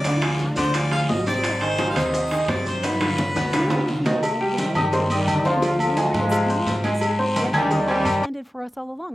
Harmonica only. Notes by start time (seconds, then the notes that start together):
Already playing: D5
0.58 C5
0.75 D5
0.92 F5
1.10 D#5
1.28 D5
1.62 C5
1.90 F5
1.97 D#5
2.50 D5
2.68 C5
2.85 B4